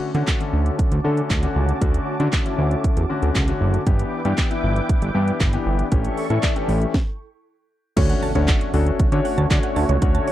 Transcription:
Already playing: C#4 F#4 A5 D6
0.14 D3 A3 C#4 F#4, closed hi-hat
0.27 kick, clap, closed hi-hat
0.40 D3 A3 C#4 A4, closed hi-hat
0.53 D2
0.66 closed hi-hat
0.79 kick, closed hi-hat
0.92 D2, closed hi-hat
1.04 D3 A3 C#4 A4
1.17 closed hi-hat
1.30 D2, kick, clap, closed hi-hat
1.43 D3 A3 C#4 F#4, closed hi-hat
1.56 C#2
1.69 closed hi-hat
1.81 D2 D3 A3 C#4 F#4, kick, closed hi-hat
1.94 closed hi-hat
2.19 D3 A3 C#4 F#4, closed hi-hat
2.33 kick, clap, closed hi-hat
2.45 D3 A3 C#4 E4, closed hi-hat
2.58 D2
2.71 closed hi-hat
2.84 kick, closed hi-hat
2.97 E2, closed hi-hat
3.09 D3 A3 C#4 F#4
3.22 D2, closed hi-hat
3.35 C#2, kick, clap, closed hi-hat
3.48 D3 A3 C#4 F#4, closed hi-hat
3.61 F#1
3.74 closed hi-hat
3.86 G1 E3 B3 D4 E4 G4 B4 G5 D6, kick, closed hi-hat, swell
3.99 closed hi-hat
4.25 G2 E3 B3 D4 G4, closed hi-hat
4.38 kick, clap, closed hi-hat
4.50 E3 B3 D4 E4, closed hi-hat
4.63 G1
4.76 closed hi-hat
4.89 kick, closed hi-hat
5.02 G1, closed hi-hat
5.14 G2 E3 B3 D4 G4
5.28 closed hi-hat
5.40 G1, kick, clap, closed hi-hat
5.53 E3 B3 D4 G4, closed hi-hat
5.66 G1
5.79 closed hi-hat
5.91 A1 E3 A3 C#4 G4 A4 C#6, kick, closed hi-hat
6.05 closed hi-hat
6.17 open hi-hat
6.30 A2 E3 A3 C#4 E4, closed hi-hat
6.43 kick, clap, closed hi-hat
6.56 E3 A3 C#4 G4, closed hi-hat
6.68 A1, open hi-hat
6.82 closed hi-hat
6.94 kick, snare
7.96 D2 D3 A3 C#4 D4 F#4 C#5, kick, closed hi-hat, crash, impact
8.10 F#5, closed hi-hat
8.23 A5, open hi-hat
8.35 D2 A3 C#4 D4 F#4 C#5, closed hi-hat
8.48 F#5, kick, clap, closed hi-hat
8.61 closed hi-hat
8.74 D2 A3 C#4 D4 F#4 A4, open hi-hat
8.87 closed hi-hat
8.99 D3, kick, closed hi-hat
9.12 D3 A3 C#4 D4 F#4 C#5, closed hi-hat
9.25 F#5, open hi-hat
9.38 D2 A5, closed hi-hat
9.50 D3 A3 C#4 D4 F#4 C#5, kick, clap, closed hi-hat
9.63 F#5, closed hi-hat
9.76 D2 A5, open hi-hat
9.89 C#2 C#5, closed hi-hat
10.02 D2 A3 C#4 D4 F#4 C#5 F#5, kick, closed hi-hat
10.15 A5, closed hi-hat
10.28 C#5, open hi-hat

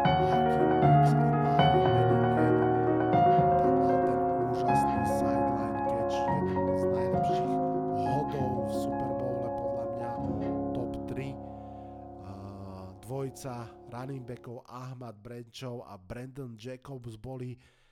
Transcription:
0.05 D#2 F#5
0.20 F#4
0.32 A#3 F#5
0.46 A#4
0.59 D#4 F#4
0.71 F#5
0.82 D2 F5
0.94 G#4
1.07 A#3 F5
1.19 A#4
1.33 G#4
1.45 F5
1.59 D#2 F#5
1.74 F#4
1.85 A#2 F#5
1.98 A#4
2.10 A#3 F#4
2.24 F#5
2.37 D#4 A#4
2.50 F#4
2.62 F#5
2.75 A#4
2.87 D#4 F#4
3.00 F#5
3.13 G#1 F5
3.26 F#4
3.38 D#2
3.51 C5
3.64 C4 F#4
3.77 F5
3.89 C5
4.03 F#4
4.15 F5
4.28 C5
4.40 F#4
4.55 F5
4.68 C#2 G#5
4.83 F4
4.95 G#2 G#5
5.09 C#5
5.21 C#4 F4
5.35 G#5
5.46 C#5
5.59 F4
5.75 G#5
5.86 C#5
6.00 F4
6.13 G#5
6.28 F#1 A#5
6.41 F#4
6.56 C#4 A#5
6.68 C#5
6.83 F#4
6.97 A#5
7.13 G#1 F5
7.29 F#4
7.45 C4
7.59 C5
7.74 F#4
7.89 F5
8.06 C#2 G#5
8.23 F4
8.39 G#2 G#5
8.57 C#5
8.74 C#4 F4
8.92 G#5
9.09 C#5
9.28 F4
9.46 G#5
9.64 C#5
9.83 F4
10.01 G#5
10.17 C#2
10.23 G#2
10.29 F3
10.35 G#3
10.40 C#4
10.46 F4

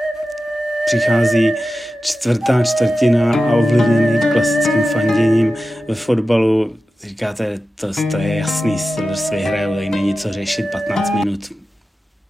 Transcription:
Already playing: D5
0.14 D#5
0.23 D5
2.42 G5
2.50 D#5
3.33 D3 D#5
3.46 D5
3.79 G#3
4.22 D4
4.65 D#4
5.09 G#4
7.97 D#3 D#5
8.47 C4
8.97 D#4
9.45 G4
9.93 C5
10.46 D5
10.96 G#3 G5
11.11 G#5

